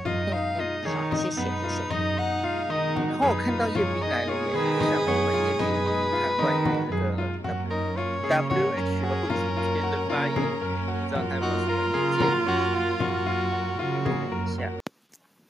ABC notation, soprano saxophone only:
X:1
M:7/8
L:1/8
Q:1/4=114
K:F#
V:1 name="Soprano saxophone"
d e d c z B2 | d f e d z B2 | c d c B2 c2 | B6 z |
z A c2 c A G | A3 A3 z | z F A2 A F E | F3 F3 z |]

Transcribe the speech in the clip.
嗯嗯，好，谢谢谢谢。然后我看到叶斌来了耶，我想问问叶斌，他关于这个 W WHO 今天的发言，不知道他有没有什么意见？我看一下